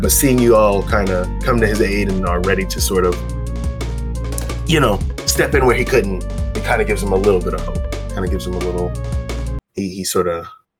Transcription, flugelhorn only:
X:1
M:4/4
L:1/8
Q:"Swing 16ths" 1/4=175
K:Bb
V:1 name="Flugelhorn"
B3 c c B3 | c d2 B d2 c2 | B2 c2 _d2 B2 | c _d2 z3 d2 |
d3 c d2 d2 | c3 d d3 c | _d2 e2 d3 c |]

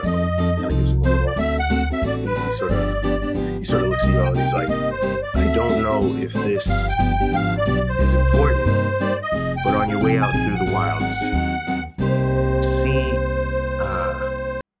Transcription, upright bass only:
X:1
M:4/4
L:1/8
Q:"Swing" 1/4=181
K:Cm
V:1 name="Upright bass" clef=bass
F,,4 C,,4 | D,,4 =A,,,4 | G,,,4 A,,,2 =B,,,2 | C,,4 G,,,4 |
D,,4 =A,,,4 | G,,,2 G,,,2 A,,,2 =B,,,2 | C,,4 G,,4 | F,,,4 C,,2 B,,,2 |
A,,,4 E,,4 | C,,8- | C,,8 |]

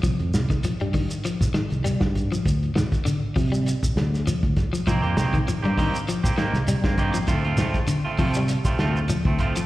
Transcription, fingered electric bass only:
X:1
M:4/4
L:1/16
Q:"Swing 16ths" 1/4=99
K:Cdor
V:1 name="Fingered electric bass" clef=bass
C,, F,, C,,2 z G,,2 z4 C,,2 G,,3 | D,,2 z4 C,3 z D,,3 D,, z2 | C,, F,, C,,2 z G,,2 z4 C,,2 G,,3 | D,,2 z4 C,3 z D,,3 D,, z2 |]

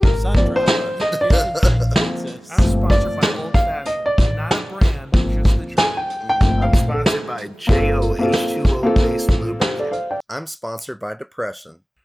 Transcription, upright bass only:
X:1
M:4/4
L:1/16
Q:"Swing 16ths" 1/4=94
K:Gm
V:1 name="Upright bass" clef=bass
_A,,,3 z6 z B,,,2 z4 | G,,,3 z6 z A,,,2 z4 | _A,,,3 z4 z G,,,2 B,,,2 z4 | G,,,3 z6 z A,,,2 z4 |]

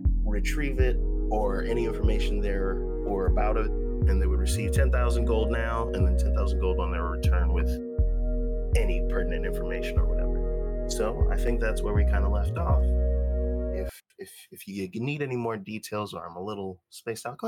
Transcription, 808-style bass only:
X:1
M:4/4
L:1/16
Q:1/4=121
K:Elyd
V:1 name="808-style bass" clef=bass
E,,,6 E,,,8- E,,,2 | E,,,8- E,,,2 E,,,6 | B,,,4 B,, B,,, B,,,6- B,,, A,,,3 | B,,,8- B,,,2 B,,,4 z2 |
E,,,6 E,,,8- E,,,2 | E,,,8- E,,,2 E,,,6 | B,,,4 B,, B,,, B,,,6- B,,, A,,,3 |]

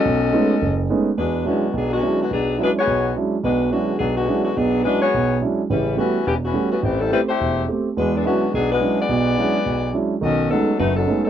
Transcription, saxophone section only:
X:1
M:4/4
L:1/8
Q:"Swing" 1/4=212
K:Bmix
V:1 name="Saxophone section"
[CFAd]6 z2 | [K:Emix] [G,DFB]2 [D,G,B,F]2 [F,B,DG] [D,G,B,F]2 [D,G,B,F] | [F,B,DG]2 [G,DFB] [B,FGc]3 z2 | [G,DFB]2 [D,G,B,F]2 [F,B,DG] [D,G,B,F]2 [D,G,B,F] |
[F,B,DG]2 [G,DFB] [B,FGc]3 z2 | [=G,CEB]2 [E,B,CF]2 [E,B,C=G] [E,B,CF]2 [E,B,CF] | [E,A,=C=G] [=G,CEA] [G,CEB] [A,EG=c]3 z2 | [G,DFB] [F,B,DG] [D,G,B,F]2 [F,B,DG] [G,DFB]2 [B,FGd]- |
[B,FGd]6 z2 | [CFA^d]2 [F,C^DA]2 [A,DFB] [F,CDA]2 [F,CDA] |]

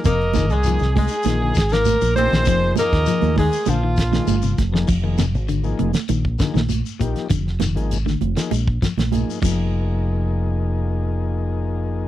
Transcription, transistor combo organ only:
X:1
M:4/4
L:1/16
Q:1/4=99
K:Fdor
V:1 name="Transistor combo organ"
z2 [F,B,EA] z [F,B,EA] z2 [EA] [F,B,EA]2 z4 [F,B,EA]2 | [F,B,EA]6 z4 z [F,B,EA] z3 [F,B,EA] | z [F,B,EA] z3 [F,B,EA]2 z3 [F,B,EA] z3 [F,B,EG]2 | z3 [F,B,EA] z3 [F,B,EA] z4 [F,B,EA]2 [F,B,EA]2- |
[F,B,EA]16 |]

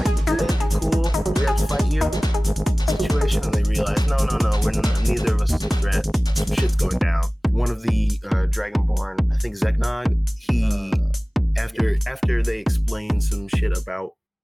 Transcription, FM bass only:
X:1
M:4/4
L:1/16
Q:1/4=138
K:G#m
V:1 name="FM bass" clef=bass
z2 G,,, G,,, z2 G,,, G,,, z2 G,,, G,,, z2 G,,, G,,, | z2 D,, G,,, z2 G,,, G,,, z2 G,,, G,,, z2 G,,, G,,, | z2 G,,, G,,, z2 G,,, G,,, z2 G,,, G,,, z2 G,,, G,,, | z2 D,, G,,, z2 G,,, G,,, z2 G,,, G,,, z2 F,,, B,,, |
z16 | z16 | z16 | z16 |]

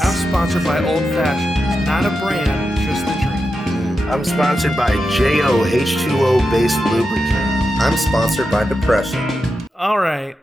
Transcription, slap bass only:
X:1
M:4/4
L:1/16
Q:1/4=99
K:Fdor
V:1 name="Slap bass" clef=bass
F,,3 F,,2 E,,3 F,,2 C,,3 F,, z D, | A,,3 F,, z C,,2 z F,,2 z2 F,2 E,, z | G,,3 G,,2 F,,3 G,,2 D,,3 G,, z D,, | C,,3 C,, z ^G,,,2 z C,,2 z2 C,2 B,,, z |]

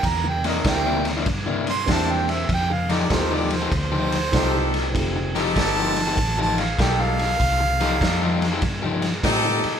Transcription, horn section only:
X:1
M:4/4
L:1/8
Q:"Swing" 1/4=98
K:F
V:1 name="Horn section"
z [DEB]2 z3 [DEc]2 | z [_EGA]2 z3 [EGA]2 | z [_EGA]2 z3 [EGA]2 | z [_EGA]2 z3 [EGA]2 |]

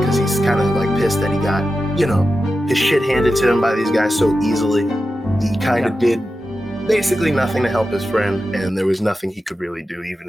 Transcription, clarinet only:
X:1
M:3/4
L:1/8
Q:1/4=168
K:Gm
V:1 name="Clarinet"
G6- | G4- G z | B,2 D2 G2 | A G3 E2 |
D4 C2 | A,2 C3 z | B,6- | B,6 |]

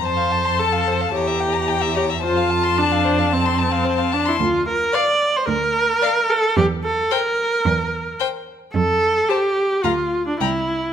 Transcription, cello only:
X:1
M:4/4
L:1/8
Q:1/4=110
K:F
V:1 name="Cello" clef=bass
F,,4 E,,4 | F,,8 | D,,2 z2 D,,2 z2 | E,,2 z2 E,,2 z2 |
F,,2 z2 D,,2 C,,2 |]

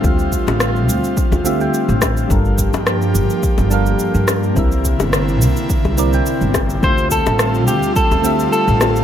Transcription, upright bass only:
X:1
M:4/4
L:1/16
Q:"Swing 16ths" 1/4=106
K:Dm
V:1 name="Upright bass" clef=bass
D,,2 z A,,,3 D,, z2 D,,2 z2 A,,,2 z | G,,,2 z G,,3 G,,, z2 G,,,2 z2 G,,2 z | C,,2 z G,,,3 C,, z2 C,,2 z2 G,,,2 z | D,,2 z A,,,3 D,, z2 D,,2 z2 A,,,2 z |]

